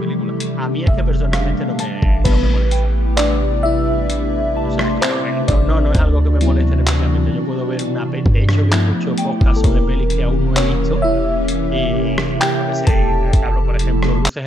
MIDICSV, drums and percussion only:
0, 0, Header, 1, 2, 480
1, 0, Start_track
1, 0, Key_signature, 0, "minor"
1, 0, Tempo, 923077
1, 1174, Time_signature, 4, 2, 24, 8
1, 7433, End_track
2, 0, Start_track
2, 0, Title_t, "Drums"
2, 210, Note_on_c, 9, 42, 63
2, 262, Note_off_c, 9, 42, 0
2, 453, Note_on_c, 9, 36, 101
2, 505, Note_off_c, 9, 36, 0
2, 693, Note_on_c, 9, 37, 110
2, 693, Note_on_c, 9, 42, 59
2, 745, Note_off_c, 9, 37, 0
2, 745, Note_off_c, 9, 42, 0
2, 930, Note_on_c, 9, 42, 70
2, 982, Note_off_c, 9, 42, 0
2, 1053, Note_on_c, 9, 36, 93
2, 1105, Note_off_c, 9, 36, 0
2, 1171, Note_on_c, 9, 42, 77
2, 1172, Note_on_c, 9, 49, 92
2, 1173, Note_on_c, 9, 36, 106
2, 1223, Note_off_c, 9, 42, 0
2, 1224, Note_off_c, 9, 49, 0
2, 1225, Note_off_c, 9, 36, 0
2, 1411, Note_on_c, 9, 42, 59
2, 1463, Note_off_c, 9, 42, 0
2, 1653, Note_on_c, 9, 39, 127
2, 1654, Note_on_c, 9, 42, 82
2, 1705, Note_off_c, 9, 39, 0
2, 1706, Note_off_c, 9, 42, 0
2, 2130, Note_on_c, 9, 42, 64
2, 2182, Note_off_c, 9, 42, 0
2, 2492, Note_on_c, 9, 37, 93
2, 2544, Note_off_c, 9, 37, 0
2, 2613, Note_on_c, 9, 42, 66
2, 2614, Note_on_c, 9, 39, 118
2, 2665, Note_off_c, 9, 42, 0
2, 2666, Note_off_c, 9, 39, 0
2, 2851, Note_on_c, 9, 42, 75
2, 2853, Note_on_c, 9, 36, 102
2, 2903, Note_off_c, 9, 42, 0
2, 2905, Note_off_c, 9, 36, 0
2, 3092, Note_on_c, 9, 42, 76
2, 3093, Note_on_c, 9, 36, 106
2, 3144, Note_off_c, 9, 42, 0
2, 3145, Note_off_c, 9, 36, 0
2, 3333, Note_on_c, 9, 42, 55
2, 3385, Note_off_c, 9, 42, 0
2, 3573, Note_on_c, 9, 39, 122
2, 3574, Note_on_c, 9, 42, 80
2, 3625, Note_off_c, 9, 39, 0
2, 3626, Note_off_c, 9, 42, 0
2, 4051, Note_on_c, 9, 42, 67
2, 4103, Note_off_c, 9, 42, 0
2, 4294, Note_on_c, 9, 36, 102
2, 4346, Note_off_c, 9, 36, 0
2, 4413, Note_on_c, 9, 37, 100
2, 4465, Note_off_c, 9, 37, 0
2, 4534, Note_on_c, 9, 42, 63
2, 4535, Note_on_c, 9, 39, 119
2, 4586, Note_off_c, 9, 42, 0
2, 4587, Note_off_c, 9, 39, 0
2, 4771, Note_on_c, 9, 42, 77
2, 4823, Note_off_c, 9, 42, 0
2, 4894, Note_on_c, 9, 36, 103
2, 4946, Note_off_c, 9, 36, 0
2, 5013, Note_on_c, 9, 42, 76
2, 5014, Note_on_c, 9, 36, 109
2, 5065, Note_off_c, 9, 42, 0
2, 5066, Note_off_c, 9, 36, 0
2, 5253, Note_on_c, 9, 42, 55
2, 5305, Note_off_c, 9, 42, 0
2, 5494, Note_on_c, 9, 39, 123
2, 5495, Note_on_c, 9, 42, 83
2, 5546, Note_off_c, 9, 39, 0
2, 5547, Note_off_c, 9, 42, 0
2, 5972, Note_on_c, 9, 42, 64
2, 6024, Note_off_c, 9, 42, 0
2, 6333, Note_on_c, 9, 37, 100
2, 6385, Note_off_c, 9, 37, 0
2, 6454, Note_on_c, 9, 42, 67
2, 6455, Note_on_c, 9, 39, 126
2, 6506, Note_off_c, 9, 42, 0
2, 6507, Note_off_c, 9, 39, 0
2, 6692, Note_on_c, 9, 42, 76
2, 6694, Note_on_c, 9, 36, 99
2, 6744, Note_off_c, 9, 42, 0
2, 6746, Note_off_c, 9, 36, 0
2, 6933, Note_on_c, 9, 42, 80
2, 6934, Note_on_c, 9, 36, 109
2, 6985, Note_off_c, 9, 42, 0
2, 6986, Note_off_c, 9, 36, 0
2, 7172, Note_on_c, 9, 42, 59
2, 7224, Note_off_c, 9, 42, 0
2, 7293, Note_on_c, 9, 37, 73
2, 7345, Note_off_c, 9, 37, 0
2, 7413, Note_on_c, 9, 39, 121
2, 7414, Note_on_c, 9, 42, 77
2, 7433, Note_off_c, 9, 39, 0
2, 7433, Note_off_c, 9, 42, 0
2, 7433, End_track
0, 0, End_of_file